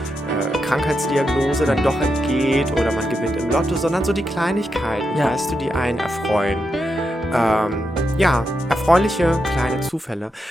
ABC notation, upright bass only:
X:1
M:4/4
L:1/16
Q:1/4=121
K:Dmix
V:1 name="Upright bass" clef=bass
D,,4 D,,2 D,,3 z D,,2 D,,2 D,,2 | D,,4 D,,2 D,,3 z D,,2 D,,2 D,,2 | D,,4 D,,2 D,,3 z D,,2 D,,2 E,,2- | E,,4 E,,2 E,,3 z E,,2 E,,2 E,,2 |
C,,4 C,,2 C,,3 z C,,2 C,,2 C,,2 |]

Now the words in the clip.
äh, Krankheitsdiagnose dann Mhm. doch entgeht oder man gewinnt im Lotto, sondern so die Kleinigkeiten, Ja. weißt du, die einen erfreuen. Ähm, ja, erfreuliche kleine Zufälle.